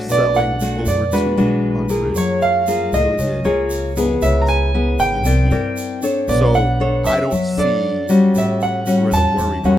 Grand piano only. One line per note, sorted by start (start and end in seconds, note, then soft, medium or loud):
0.12 0.37 D5 loud
0.36 0.89 F#5 medium
0.88 1.14 D5 medium
1.13 1.86 B4 medium
2.18 2.41 C#5 medium
2.42 2.95 F5 medium
2.94 3.47 D#5 medium
3.45 3.93 C#5 medium
4.22 4.41 E5 medium
4.42 4.48 A#5 medium
4.49 4.96 G#5 medium
5.00 5.99 G5 medium
6.29 6.53 D5 medium
6.55 7.03 F#5 loud
7.07 7.59 E5 medium
7.59 8.06 D5 medium
8.38 8.63 E5 medium
8.63 9.15 F#5 medium
9.14 9.61 A5 loud
9.65 9.78 F#5 medium